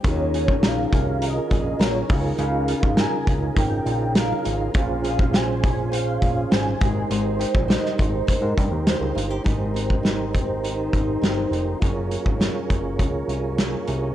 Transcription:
<<
  \new Staff \with { instrumentName = "Soft synth lead" } { \time 4/4 \key aes \major \tempo 4 = 102 des''4 f''4 ees''4 des''8. r16 | f''4 aes''4 g''4 f''8. r16 | f''4 aes''4 f''4 aes''4 | c''4 ees''8 c''8 bes'4. r8 |
r1 | r1 | }
  \new Staff \with { instrumentName = "Tonewheel organ" } { \time 4/4 \key aes \major <des' f' aes' bes'>2.~ <des' f' aes' bes'>8 <ees' f' aes' bes'>8~ | <ees' f' aes' bes'>1 | <des' f' aes' c''>2.~ <des' f' aes' c''>8 <ees' g' bes' c''>8~ | <ees' g' bes' c''>1 |
<ees' g' bes' c''>1 | <f' aes' bes' des''>1 | }
  \new Staff \with { instrumentName = "Nylon-string guitar" } { \time 4/4 \key aes \major ees8 aes'8 bes'8 des'8 bes'8 aes'8 bes'8 des8 | des8 f'8 bes'8 des'8 bes'8 f'8 bes'8 f'8 | bes,8 aes'8 c''8 des'8 c''8 aes'8 c''8 aes8 | aes8 g'8 c''8 ees'8 c''8 g'8 c''8 f'16 g'16 |
<aes, ees'>8 c'8 ees'8 c'8 ees8 ees'8 c'8 ees'8 | <ges, des'>8 bes8 des'8 bes4 des'8 bes8 des'8 | }
  \new Staff \with { instrumentName = "Analog synth bass" } { \clef bass \time 4/4 \key aes \major ees,4 bes,,8 c,4 bes,,8 bes,,8 des,8 | des,8. aes,8 r16 des,8 aes,,8 bes,,4 aes,,8 | bes,,2~ bes,,8 bes,,8 aes,,8 aes,,8 | aes,,8. bes,,8 r16 aes,,8 r16 aes,16 g,16 ees,8 des,16 g,,8 |
aes,,2~ aes,,8 aes,,8 g,,8 f,,8 | ges,,8. aes,,8 r16 ges,,8 des,8 c,4 c,8 | }
  \new DrumStaff \with { instrumentName = "Drums" } \drummode { \time 4/4 <hh bd>8 hh16 bd16 <hh sn>8 <hh bd>8 hh8 <hh bd>8 <hh sn>8 <hho bd>8 | hh8 hh16 bd16 <hh sn>8 <hh bd>8 <hh bd>8 hh8 <hh sn>8 hh8 | <hh bd>8 hh16 bd16 <hh sn>8 <hh bd>8 hh8 <hh bd>8 <hh sn>8 <hh bd>8 | hh8 hh16 bd16 <hh sn>16 sn16 <hh bd>8 <hh bd>8 <hh bd>8 <hh sn>8 hh8 |
<hh bd>8 hh16 bd16 <hh sn>8 <hh bd>8 hh8 <hh bd>8 <hh sn>8 hh8 | <hh bd>8 hh16 bd16 <hh sn>8 <hh bd>8 <hh bd>8 hh8 <hh sn>8 hh8 | }
>>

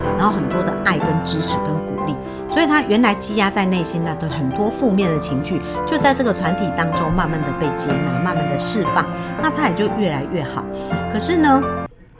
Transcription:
\new Staff \with { instrumentName = "Grand piano" } { \time 2/4 \key c \major \tempo 4 = 122 << { <b' g'' b''>4 <e' b' e''>4 | <a' f'' a''>4 <b' g'' b''>4 | <c'' g'' c'''>4 <g' g''>4 | <c'' c'''>4. <a' a''>8 |
<g' g''>4 <g' g''>4 | <d'' d'''>4. <b' b''>8 | <a' a''>4 <f' f''>4 | \key f \major <c'' c'''>4. <a' a''>8 |
<f' f''>4 <f' f''>4 | <c'' c'''>4. <a' a''>8 | <g' g''>4 r4 | <f' f''>4. <d'' d'''>8 | } \\ { <g,, g,>16 b16 e'16 b16 g16 b16 g16 e'16 | <f,, f,>16 c'16 f'16 e'16 g,16 g16 f'16 g'16 | c,16 g16 e'16 g'16 e'16 c'16 e'16 g'16 | c,16 g16 e'16 g'16 e'16 c'16 e'16 g'16 |
e,16 g16 e'16 c'16 g16 e16 g16 c'16 | d,16 f16 f'16 d'16 f'16 d'16 f'16 d'16 | f,16 f16 f'16 d'8 d'16 f'16 d'16 | a,,16 f16 f'16 c'16 f'16 c'16 f'16 c'16 |
bes,,16 f16 f'16 d'8 d'16 f'16 d'16 | a,,16 f16 f'16 c'16 bes,,16 a16 f'16 d'16 | c,16 g16 e'16 c'16 g16 g,16 g16 c'16 | <f,, f,>16 f'16 c'16 f'16 c'16 a16 c'16 f'16 | } >> }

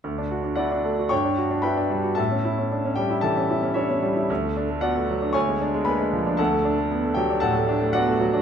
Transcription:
\new Staff \with { instrumentName = "Grand piano" } { \time 4/4 \key d \major \tempo 4 = 114 << { r4 <fis' d'' fis''>4 <cis'' g'' cis'''>4 <b' g'' b''>4 | <a' e'' a''>4. <g' g''>8 <a' e'' a''>4 <e' cis'' e''>4 | r4 <fis' d'' fis''>4 <cis'' aes'' cis'''>4 <b' aes'' b''>4 | <a' fis'' a''>4. <g' g''>8 <a' fis'' a''>4 <fis' d'' fis''>4 | } \\ { d,16 d'16 fis'16 d'16 e'16 d'16 a16 fis'16 g,16 d'16 fis'16 d'16 e'16 d'16 g16 fis'16 | a,16 cis'16 e'16 cis'16 d'16 cis'16 g16 e'16 e16 cis'16 e'16 cis'16 d'16 cis'16 g16 e'16 | d,16 a16 d'16 a16 b16 a16 fis16 d'16 d,16 aes16 d'16 aes16 bes16 aes16 f16 d'16 | d,16 a16 d'16 a16 b16 a16 fis16 d'16 a,16 a16 d'16 a16 b16 a16 fis16 d'16 | } >> }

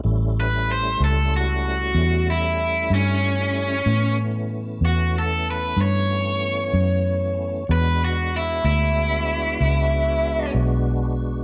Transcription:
<<
  \new Staff \with { instrumentName = "Overdriven electric guitar" } { \time 12/8 \key a \mixolydian \tempo 4. = 63 r8 b'8 c''8 a'8 fis'4. e'4 cis'4.~ | cis'8 r4 fis'8 a'8 b'8 cis''2. | b'8 fis'8 e'8 e'2. r4. | }
  \new Staff \with { instrumentName = "Tonewheel organ" } { \time 12/8 \key a \mixolydian <g a cis' e'>1. | <e a b cis'>1. | <gis b d' fis'>1. | }
  \new Staff \with { instrumentName = "Fingered electric bass" } { \clef bass \time 12/8 \key a \mixolydian a,,4. cis,4. e,4. g,4. | a,4. e,4. g,4. fis,4. | e,4. d,4. cis,4. b,,4. | }
>>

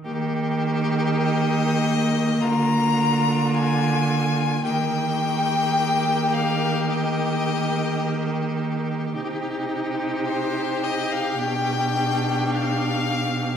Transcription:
<<
  \new Staff \with { instrumentName = "Violin" } { \time 4/4 \key ees \major \tempo 4 = 54 r4 ees''4 bes''4 aes''4 | g''4. f''8 ees''4. r8 | r4 c''8 ees''16 f''16 g''4 f''4 | }
  \new Staff \with { instrumentName = "Violin" } { \time 4/4 \key ees \major g'2 f'2 | g'1 | g'1 | }
  \new Staff \with { instrumentName = "Viola" } { \time 4/4 \key ees \major bes1 | bes1 | ees'2 d'2 | }
  \new Staff \with { instrumentName = "Cello" } { \clef bass \time 4/4 \key ees \major ees2 d2 | ees1 | c2 b,2 | }
>>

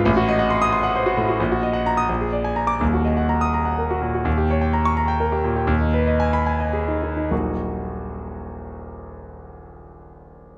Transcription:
\new Staff \with { instrumentName = "Grand piano" } { \time 6/8 \key ees \minor \tempo 4. = 82 << { r4 r16 ees'''8 r4 r16 | r4 r16 ees'''16 r4 r16 d'''16 | r4 r16 ees'''8 r4 r16 | r4 r16 des'''8 r4 r16 |
r4 r16 ces'''8 r4 r16 | <ees,, bes,, ges bes ees' ges'>2.~ | <ees,, bes,, ges bes ees' ges'>2. | } \\ { a,,16 fis'16 ees''16 fis''16 c'''8 c'''16 fis''16 c''16 fis'16 a,16 fis'16 | bes,,16 ges'16 ees''16 ges''16 bes''8 bes,,16 aes'16 d''16 aes''16 bes''8 | <ees,, ees,>16 ges'16 ees''16 ges''16 bes''8 bes''16 ges''16 bes'16 ges'16 bes,16 ges'16 | ees,16 g'16 des''16 g''16 bes''8 bes''16 g''16 bes'16 g'16 bes,16 g'16 |
ees,16 ees'16 ces''16 ees''16 aes''8 aes''16 ees''16 aes'16 ees'16 ees16 ees'16 | r2. | r2. | } >> }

